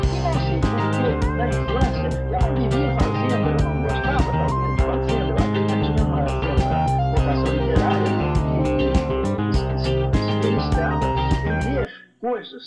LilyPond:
<<
  \new Staff \with { instrumentName = "Analog synth lead" } { \time 4/4 \key c \minor \tempo 4 = 101 r4 g'16 bes'16 c''8 c''2 | r8 f''8 ees''4 g''4 bes''8 c'''8 | r2. \tuplet 3/2 { g''4 f''8 } | \tuplet 3/2 { ees''8 c''8 bes'8 g'8 fis'8 f'8 ees'8 c'8 c'8~ } c'8. r16 |
r2 g''16 bes''4 g''8 f''16 | }
  \new Staff \with { instrumentName = "Analog synth pad" } { \time 4/4 \key c \minor <c c' g'>1~ | <c c' g'>1~ | <c c' g'>1~ | <c c' g'>1~ |
<c c' g'>1 | }
  \new Staff \with { instrumentName = "Clean electric guitar" } { \time 4/4 \key c \minor r8 <ees g c' g'>16 r8 <ees g c' g'>16 <ees g c' g'>16 r4 <ees g c' g'>16 r4 | r8 <ees g c' g'>16 r8 <ees g c' g'>16 <ees g c' g'>16 r4 <ees g c' g'>16 r4 | r8 <ees g c' g'>16 r8 <ees g c' g'>16 <ees g c' g'>16 r4 <ees g c' g'>16 r4 | r8 <ees g c' g'>16 r8 <ees g c' g'>16 <ees g c' g'>16 r4 <ees g c' g'>16 r4 |
r8 <ees g c' g'>16 r8 <ees g c' g'>16 <ees g c' g'>16 r4 <ees g c' g'>16 r4 | }
  \new Staff \with { instrumentName = "Clean electric guitar" } { \clef bass \time 4/4 \key c \minor c4 aes8. d8. c16 c8 ees16 c8 | c4 aes8. d8. c16 c8 ees16 c8 | c4 aes8. d8. c16 c8 ees16 c8 | c4 aes8. d8. c16 c16 d16 c16 g16 aes16 |
c4 aes8. d8. c16 c8 ees16 c8 | }
  \new Staff \with { instrumentName = "Fingered electric bass" } { \clef bass \time 4/4 \key c \minor c,4 aes,8. d,8. c,16 c,8 ees,16 c,8 | c,4 aes,8. d,8. c,16 c,8 ees,16 c,8 | c,4 aes,8. d,8. c,16 c,8 ees,16 c,8 | c,4 aes,8. d,8. c,16 c,16 d,16 c,16 g,16 aes,16 |
c,4 aes,8. d,8. c,16 c,8 ees,16 c,8 | }
  \new DrumStaff \with { instrumentName = "Drums" } \drummode { \time 4/4 <cymc bd>8 hh8 <hh bd sn>16 sn16 hh8 <hh bd>8 hh8 <hh bd sn>8 hh8 | <hh bd>8 hh8 <hh bd sn>8 hh8 <hh bd>8 hh8 <hh bd sn>8 hh8 | <hh bd>8 hh8 <hh bd sn>8 hh8 <hh bd>8 hh8 <hh bd sn>8 hh8 | <hh bd>8 hh8 <hh bd sn>16 sn16 hh8 <hh bd>8 hh8 <hh bd sn>8 hh8 |
<hh bd>8 hh8 <hh bd sn>16 sn16 hh8 <hh bd>8 hh8 <hh bd sn>8 hh8 | }
>>